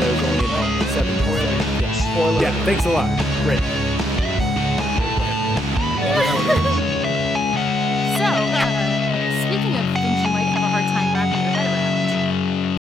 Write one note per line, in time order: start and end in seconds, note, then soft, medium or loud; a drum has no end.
0.00 0.36 D#2 loud
0.00 0.39 D#3 medium
0.00 0.39 A#3 medium
0.00 0.39 D#4 loud
0.00 0.19 C#5 medium
0.00 snare medium
0.00 open hi-hat medium
0.20 0.39 C#5 medium
0.20 snare medium
0.37 0.95 C#2 medium
0.37 0.98 C#3 medium
0.37 0.99 G#3 medium
0.37 1.77 C#4 medium
0.37 0.99 C#4 loud
0.37 0.59 F#4 medium
0.37 1.76 G#4 medium
0.37 1.77 D#5 medium
0.37 kick loud
0.37 crash loud
0.62 0.80 G#4 medium
0.80 1.57 C#5 medium
0.80 snare loud
0.80 open hi-hat medium
0.91 snare soft
0.99 1.18 F#2 medium
0.99 1.18 F#3 medium
0.99 1.18 C#4 medium
0.99 1.19 F#4 medium
0.99 kick loud
1.19 1.37 C#2 medium
1.19 1.35 C#3 medium
1.19 1.35 G#3 medium
1.19 kick medium
1.19 open hi-hat soft
1.38 1.76 C#2 medium
1.38 1.79 C#3 medium
1.38 1.78 G#3 loud
1.38 1.79 C#4 medium
1.59 snare loud
1.59 open hi-hat soft
1.78 2.34 A2 medium
1.78 2.38 A3 medium
1.78 2.37 E4 medium
1.78 2.38 E4 medium
1.78 2.38 A4 loud
1.78 2.38 B4 medium
1.78 kick loud
1.99 2.38 A5 loud
1.99 kick loud
1.99 open hi-hat medium
2.37 2.75 C#2 loud
2.37 2.77 C#3 medium
2.37 2.78 G#3 loud
2.37 2.78 C#4 loud
2.37 4.95 C#4 medium
2.37 4.95 G#4 medium
2.37 4.94 D#5 medium
2.37 snare loud
2.37 open hi-hat medium
2.51 snare soft
2.78 2.97 E2 medium
2.78 2.97 E3 medium
2.78 2.97 B3 medium
2.78 2.98 E4 loud
2.78 2.98 G#5 loud
2.78 kick loud
2.78 open hi-hat medium
2.97 3.16 C#2 medium
2.97 3.14 C#3 medium
2.97 3.14 G#3 medium
2.97 3.18 F#5 medium
3.17 3.36 C#2 loud
3.17 3.36 C#3 medium
3.17 3.37 G#3 loud
3.17 3.38 C#4 medium
3.17 3.96 C#5 loud
3.17 snare loud
3.17 open hi-hat medium
3.37 3.56 C#2 medium
3.37 3.54 C#3 medium
3.37 3.54 G#3 medium
3.57 4.14 C#2 medium
3.57 4.16 C#3 medium
3.57 4.16 G#3 loud
3.57 4.15 C#4 loud
3.57 kick loud
3.57 open hi-hat medium
3.99 snare loud
3.99 open hi-hat medium
4.10 snare soft
4.16 4.36 F#2 loud
4.16 4.36 F#3 loud
4.16 4.36 C#4 medium
4.16 4.36 F#4 loud
4.16 4.37 E5 loud
4.16 kick medium
4.36 4.55 C#2 medium
4.36 4.53 C#3 medium
4.36 4.53 G#3 medium
4.36 4.77 F#5 loud
4.36 kick medium
4.36 open hi-hat medium
4.56 4.94 C#2 loud
4.56 4.96 C#3 medium
4.56 4.96 G#3 loud
4.56 4.96 C#4 medium
4.78 4.98 G#5 medium
4.78 snare loud
4.78 open hi-hat medium
4.96 5.53 A2 medium
4.96 5.55 A3 medium
4.96 5.57 A3 medium
4.96 5.55 E4 medium
4.96 5.57 E4 medium
4.96 5.56 A4 loud
4.96 kick loud
5.00 5.57 B4 medium
5.00 5.18 A5 medium
5.17 5.57 A5 loud
5.17 kick loud
5.17 open hi-hat medium
5.54 5.74 C#2 medium
5.54 5.73 C#3 loud
5.54 5.74 G#3 medium
5.54 5.75 C#4 loud
5.54 6.35 C#4 medium
5.54 6.35 G#4 medium
5.54 6.35 D#5 medium
5.54 snare loud
5.54 open hi-hat medium
5.74 5.95 D#2 medium
5.74 5.94 D#3 medium
5.74 5.95 A#3 medium
5.74 5.95 D#4 medium
5.74 5.96 B5 loud
5.74 kick loud
5.94 6.14 F#3 medium
5.94 6.14 C#4 loud
5.94 6.14 F#4 loud
5.94 6.16 F#5 loud
6.14 6.33 C#3 medium
6.14 6.33 G#3 loud
6.14 6.33 C#4 loud
6.14 6.36 B5 medium
6.33 6.73 D#3 medium
6.33 6.74 A#3 medium
6.33 6.74 D#4 medium
6.33 6.76 D#4 medium
6.33 6.75 A#4 medium
6.33 6.56 C#6 loud
6.38 6.76 D#5 medium
6.38 snare medium
6.56 6.76 C#6 medium
6.56 floor tom medium
6.74 7.51 C#3 loud
6.74 7.54 G#3 loud
6.74 7.55 C#4 loud
6.74 12.78 C#4 medium
6.74 12.78 G#4 medium
6.74 7.04 C#5 loud
6.74 9.70 E5 medium
7.04 7.36 E5 medium
7.35 7.54 G#5 loud
7.53 8.32 C#3 medium
7.53 8.33 G#3 medium
7.53 8.35 C#4 medium
7.57 8.17 F#5 loud
8.16 8.36 E5 medium
8.33 9.12 C#3 loud
8.33 9.13 G#3 loud
8.33 9.15 C#4 loud
8.37 9.12 E5 medium
9.12 9.72 C#3 medium
9.12 9.73 G#3 medium
9.12 12.66 C#4 medium
9.12 9.51 D#5 medium
9.73 10.54 F#2 loud
9.73 10.52 C#3 loud
9.73 12.78 F#3 medium
9.73 10.51 F#3 loud
9.96 10.22 F#5 loud
10.26 10.52 G#5 loud
10.52 11.30 F#2 medium
10.52 11.31 C#3 medium
10.52 11.31 F#3 medium
10.57 11.15 G#5 loud
11.15 11.32 F#5 medium
11.31 12.10 F#2 loud
11.31 12.11 C#3 medium
11.31 12.10 F#3 loud
11.31 11.52 F#5 medium
11.55 12.29 E5 medium
12.11 12.78 F#2 medium
12.11 12.78 C#3 medium
12.11 12.78 F#3 medium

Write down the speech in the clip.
I was only in the, Oh, the 70s. so, spoilers. yeah. Spoiler Yeah. alert. Thanks a lot. Spoilers. Great. Yeah. uh, go ahead, Renee. Sorry. I wonder how it ends. So, uh, speaking of things you might have a hard time wrapping your head around,